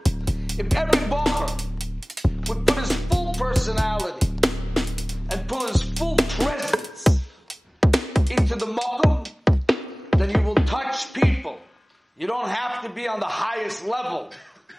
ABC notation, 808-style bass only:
X:1
M:4/4
L:1/16
Q:1/4=137
K:Cmix
V:1 name="808-style bass" clef=bass
D,,,2 D,,,4 D,,,8- D,,,2- | D,,,2 z2 D,,,8 D,,,4 | D,,,2 D,,,2 z2 D,,,8- D,,,2- | D,,,2 z2 D,,,6- D,,, z4 z |
z16 | z16 | z16 | z16 |]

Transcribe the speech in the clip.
If every bocher would put his full personality and put his full presence into the makom, then he will touch people. You don't have to be on the highest level.